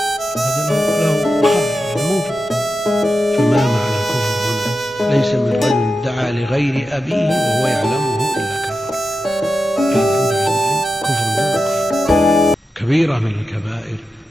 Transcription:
Already playing: E3 G#4 G5
0.18 E5
0.35 B2 E5
0.70 G#3 D5
0.88 E3
1.24 D4 E5
1.42 E2 G#4 D5
1.79 C#5
1.95 E3 D5
2.31 E5
2.50 B2 E5
2.86 G#3
3.03 E3 D5
3.38 D4
3.55 E2 G#4 B4
4.09 E3
4.65 B2
5.00 G#3
5.16 E3
5.51 B3
5.61 D4
5.69 E2 G#4
6.22 E3
6.76 B2
7.11 G#3
7.29 E3 G5
7.64 D4
7.83 A2 G4 A5
8.18 A5
8.36 E3 G5
8.70 E5
8.89 E2 E5
9.25 G3 C#5
9.41 E3 C#5
9.78 C#4 E5
9.94 A2 G4
10.31 G5
10.47 E3 A5
10.84 G5
11.02 E2 G5
11.37 G3
11.54 E3 E5
11.90 C#4 E5
12.05 E2 E3 G#3 C#5 D5
12.10 D4 G#4

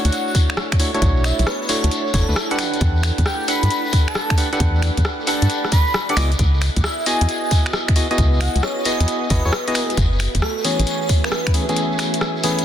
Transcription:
Already playing: A3 D4 E4 F#4 A4 C#5 F#5
0.05 D2, closed hi-hat, shekere
0.12 F#5, closed hi-hat, shekere
0.27 F#5, shekere
0.34 C#5, kick, open hi-hat, shekere
0.50 finger snap
0.57 cross-stick, shekere
0.72 finger snap, kick, closed hi-hat, shekere
0.79 A3 D4 E4 F#4 C#5, open hi-hat, shekere
0.94 A3 D4 E4 F#4 C#5, closed hi-hat, shekere
1.02 B1, kick, closed hi-hat, shekere
1.16 shekere
1.24 E5, finger snap, open hi-hat, shekere
1.39 B1, closed hi-hat, shekere
1.47 B4, cross-stick, shekere
1.62 B4, shekere
1.69 A3 D4 E4 F#4 A4 C#5, open hi-hat, shekere
1.83 D2, closed hi-hat, shekere
1.91 closed hi-hat, shekere
2.07 shekere
2.14 F#1 A3 D4 E4 F#4 A4 C#5, kick, open hi-hat, shekere
2.29 D2 A3 D4 E4 F#4 B4, shekere
2.36 cross-stick, shekere
2.51 D4 G4 A4 B4 F#5, closed hi-hat, shekere
2.59 A3 G4 F#5, finger snap, open hi-hat, shekere
2.73 closed hi-hat, shekere
2.80 E2, kick, closed hi-hat, shekere
2.96 shekere
3.03 finger snap, open hi-hat, shekere
3.18 E2 D5, kick, closed hi-hat, shekere
3.26 G5, cross-stick, shekere
3.40 G5, shekere
3.48 D4 G4 A4 B4 F#5 B5, open hi-hat, shekere
3.63 G2, closed hi-hat, shekere
3.70 B5, closed hi-hat, shekere
3.85 B5, shekere
3.92 kick, open hi-hat, shekere
4.08 A5, finger snap
4.15 A5, cross-stick, shekere
4.30 finger snap, kick, closed hi-hat, shekere
4.38 D4 G4 A4 B4 F#5, open hi-hat, shekere
4.53 D4 G4 A4 B4 F#5, closed hi-hat, shekere
4.60 E2, kick, closed hi-hat, shekere
4.75 shekere
4.82 finger snap, open hi-hat, shekere
4.97 E2, kick, closed hi-hat, shekere
5.05 cross-stick, shekere
5.20 shekere
5.27 D4 G4 A4 B4 F#5 A5, open hi-hat, shekere
5.42 G2, closed hi-hat, shekere
5.50 closed hi-hat, shekere
5.65 cross-stick, shekere
5.72 B5, kick, open hi-hat, shekere
5.86 B5, shekere
5.94 cross-stick, shekere
6.09 D4 G4 A4 B4 F#5 D6, closed hi-hat, shekere
6.17 C#2 B3 E4 F#4 G#4 D#5, finger snap, open hi-hat, shekere
6.32 closed hi-hat, shekere
6.39 C#2, kick, closed hi-hat, shekere
6.54 shekere
6.58 B4, finger snap, open hi-hat, shekere
6.76 C#2, kick, closed hi-hat, shekere
6.84 E5, cross-stick, shekere
6.98 D#5 E5, shekere
7.06 B3 E4 F#4 G#4 D#5 G#5, open hi-hat, shekere
7.21 E2, closed hi-hat, shekere
7.29 G#5, closed hi-hat, shekere
7.44 G#5, shekere
7.51 kick, open hi-hat, shekere
7.66 finger snap, shekere
7.73 cross-stick, shekere
7.88 finger snap, kick, closed hi-hat
7.96 B3 E4 F#4 G#4 D#5, open hi-hat, shekere
8.11 B3 E4 F#4 G#4 D#5, closed hi-hat, shekere
8.18 C#2, kick, closed hi-hat, shekere
8.33 shekere
8.41 F#5, finger snap, open hi-hat, shekere
8.56 C#2, closed hi-hat, shekere
8.63 C#5, cross-stick, shekere
8.78 C#5, shekere
8.85 B3 E4 F#4 G#4 B4 D#5, open hi-hat, shekere
9.00 E2, closed hi-hat, shekere
9.08 closed hi-hat, shekere
9.23 shekere
9.30 G#1 B3 E4 F#4 G#4 B4 D#5, kick, open hi-hat, shekere
9.45 E2 B3 E4 F#4 G#4 C#5, shekere
9.52 cross-stick, shekere
9.67 B3 E4 F#4 G#4 D#5, closed hi-hat, shekere
9.75 finger snap, open hi-hat, shekere
9.90 closed hi-hat, shekere
9.97 F#1 A3 G#4, kick, closed hi-hat, shekere
10.12 E5, shekere
10.19 finger snap, open hi-hat, shekere
10.35 F#1, kick, closed hi-hat, shekere
10.42 A4, cross-stick, shekere
10.57 A4, shekere
10.65 E3 A3 B3 C#4 G#4 C#5, open hi-hat, shekere
10.79 A1, closed hi-hat, shekere
10.87 C#5, closed hi-hat, shekere
11.02 C#5, shekere
11.09 kick, open hi-hat, shekere
11.24 B4, finger snap, shekere
11.32 B4, cross-stick, shekere
11.47 finger snap, kick, closed hi-hat, shekere
11.54 E3 A3 B3 C#4 G#4, open hi-hat, shekere
11.69 E3 A3 B3 C#4 G#4, closed hi-hat, shekere
11.76 closed hi-hat, shekere
11.92 shekere
11.99 finger snap, open hi-hat, shekere
12.13 closed hi-hat, shekere
12.21 cross-stick, shekere
12.36 shekere
12.44 E3 A3 B3 C#4 G#4 B4, open hi-hat, shekere
12.59 closed hi-hat, shekere

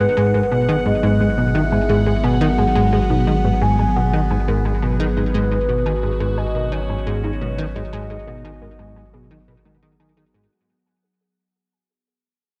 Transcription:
Already playing: G#1 F#3 B3 G#4 B4 F#5
0.00 G#4
0.17 G#2 G#5
0.34 G#2 A#4
0.51 B2 G#5
0.69 D#3 G#5
0.86 G#2 G#4 D#5
1.03 G#2 D#4
1.20 G#2 G#3
1.38 B2 B4
1.55 D#3 F#4 E5
1.72 G#2 G#5
1.89 G#2 G#4
2.06 G#2 G#4
2.24 B2 F#5 G#5
2.41 D#3 A#4
2.58 G#2 G#5
2.75 G#2 G#5
2.93 G#2 G#4
3.10 B2 D#4
3.27 D#3 G#3
3.44 G#2 B4
3.62 G#2 F#4 G#5
3.79 G#2 G#5
3.96 B2 G#4 F#5
4.13 D#3 G#4
4.31 G#2 G#5
4.48 G#2 A#4
4.65 G#2 G#5
4.83 B2 G#5
5.00 D#3 F#4 G#4 B4
5.17 G#2 D#4
5.34 G#2 G#3
5.51 G#2 B4
5.69 B2 F#4
5.86 D#3 G#5
6.03 G#2 G#4
6.20 G#2 G#4
6.38 G#2 D#5 G#5
6.55 B2 A#4
6.72 D#3 C#5 G#5
6.89 G#2 G#5
7.07 G#2 G#4
7.24 G#2 D#4
7.41 B2 G#3
7.58 D#3 B4
7.76 G#2 F#4 D#5
7.93 G#2 G#5
8.10 G#2 G#4
8.27 B2 G#4
8.45 D#3 G#5
8.62 G#2 A#4
8.79 G#2 G#5
8.96 G#2 G#5
9.13 B2 G#4
9.31 D#3 D#4
9.48 B2 G#4
9.65 D#3 G#3
9.82 D#3 G#4
10.00 D#3 G#5
10.17 D#3 G#4
10.34 G#2 G#4

